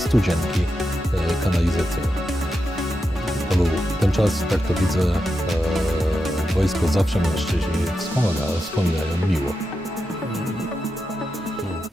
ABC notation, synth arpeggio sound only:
X:1
M:4/4
L:1/16
Q:1/4=121
K:A
V:1 name="Synth arpeggio sound"
G C C z C C F C C C G C C C F C | C C C C C C C C C C C C C G C C | F A, A, z A, A, E A, A, A, F A, A, A, E A, | A, A, C A, A, A, E A, A, A, A A, A, A A, A, |
G A, A, z A, A, F A, A, A, G A, A, A, F A, | A, A, C A, A, A, C A, A, A, C A, A, G A, A, |]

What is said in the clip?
studzienki kanalizacyjne. To był ten czas, tak to widzę, e, wojsko zawsze mężczyźni wspomaga, wspominają miło. Mm. Hmm.